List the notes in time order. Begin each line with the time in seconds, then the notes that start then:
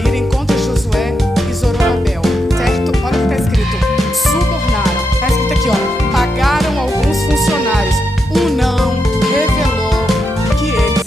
0.05 G1 D4 G4 A#4, kick, closed hi-hat
0.32 kick, closed hi-hat
0.41 G1
0.49 A#1 D4 G4 A#4, snare, closed hi-hat
0.76 kick, closed hi-hat
0.85 G1
0.92 D2 D4 G4 A#4, kick, closed hi-hat
1.20 G2 A#4 G5, kick, closed hi-hat
1.36 F1 F4 D5, snare, closed hi-hat
1.63 G1 D4 A#4, kick, closed hi-hat
1.73 snare
1.80 F1 C3 F3 A3 C4 F4 A4, kick, closed hi-hat
2.07 kick, closed hi-hat
2.15 F1
2.23 C4 F4 A4, snare, closed hi-hat
2.50 A1 C3 F3 A3 F4, kick, closed hi-hat
2.67 F2 C4 F4 A4, kick, closed hi-hat
2.94 D#2 G4, kick, snare, closed hi-hat
3.11 D2 A3 C4 F4 A4, snare
3.25 high tom
3.38 A1, mid tom
3.47 floor tom
3.54 A#1 C5 C6, kick, crash
3.82 C5, kick, closed hi-hat
3.89 D2
3.98 snare, closed hi-hat
4.25 D2 F3 A#3 D4 D5, kick, closed hi-hat
4.33 A#1
4.41 A#1, kick, closed hi-hat
4.68 kick, snare, closed hi-hat
4.77 C2
4.85 snare, closed hi-hat
4.99 closed hi-hat
5.12 A1, kick, closed hi-hat
5.29 A#1 F3 A#3 D4 A#4, kick, closed hi-hat
5.56 kick, closed hi-hat
5.65 D2
5.73 A3 F4 G4, snare, closed hi-hat
5.87 muted fingered electric bass stroke
6.00 D2 F3 A#3 D4 G4, kick, closed hi-hat
6.10 snare
6.16 A#1 D4 F4 A#4, kick, closed hi-hat
6.43 kick, closed hi-hat
6.52 A#1
6.60 C2, snare, closed hi-hat
6.74 D#4 D#5
6.87 F4 G4 F5 G5, open hi-hat
6.95 A#1 A4 A#4 A5
7.03 G1 G3 A#3 D4 G4 A#4 A#5, kick, closed hi-hat
7.31 kick, closed hi-hat
7.40 A#1
7.47 snare, closed hi-hat
7.61 muted fingered electric bass stroke
7.75 A#1, kick, closed hi-hat
7.84 snare
7.91 G1, kick, closed hi-hat
8.18 kick, closed hi-hat
8.26 G1
8.35 D2 A#4, snare, closed hi-hat
8.48 closed hi-hat
8.61 G2, kick, closed hi-hat
8.78 F1 F3 A3 C4 C5 C6, kick, closed hi-hat
9.05 A4, kick, closed hi-hat
9.13 A1, closed hi-hat
9.21 snare, closed hi-hat
9.36 muted fingered electric bass stroke
9.48 A1 F3 A3 C4 G4, kick, closed hi-hat
9.58 snare
9.65 F1 C4 A4, kick, closed hi-hat
9.92 A3 F4, muted fingered electric bass stroke, kick, closed hi-hat
10.01 F1
10.09 A1 C5, snare, closed hi-hat
10.23 G4 G5
10.35 A1 A4 A#4 A5 A#5, open hi-hat
10.44 C5 C6, snare
10.50 A#1 F3 A#3 D4 D5 D6, kick, closed hi-hat
10.77 A#4, kick, closed hi-hat
10.87 D2, closed hi-hat
10.96 snare, closed hi-hat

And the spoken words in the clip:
irem contra Josué e Zorobabel, certo? Olha o que está escrito. Subornaram. Está escrito aqui, ó. Pagaram alguns funcionários. Um não revelou que eles